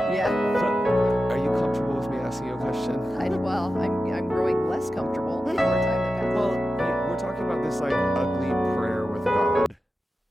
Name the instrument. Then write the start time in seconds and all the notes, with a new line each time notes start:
grand piano
Already playing: G#2 G#3 B3 D#4 G#4 C#5 D#5 E5 F#5
0.23 G#3 B3 D#4 G#4 B4 D#5
0.55 G#4 B4
0.85 B1 A4 C#5
1.45 A3 B3 C#4 E4
2.60 A3 B3 C#4 E4
3.17 F#2
3.75 A3 B3 C#4 E4
4.30 F#4 A4
4.97 A3 B3 C#4 E4
5.58 B1 C#5 E5
6.21 A3 B3 C#4 F#4
6.79 B4 D5
7.38 A3 B3 C#4 F#4
7.90 F#2 B4 D5
8.49 A3 B3 C#4 F#4
9.26 G#4 B4
9.55 A3 B3 C#4 F#4 A4 C#5